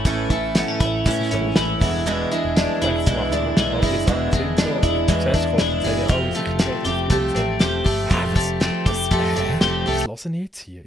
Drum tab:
HH |xxxxxxxo|xxxxxxxo|xxxxxxxo|xxxxxxxo|
SD |--o---o-|--o---o-|--o---o-|--o---o-|
BD |oo-oo--o|----o--o|oo-ooo--|o---o--o|

HH |xxxxxxxo|
SD |--o---o-|
BD |oo-oo---|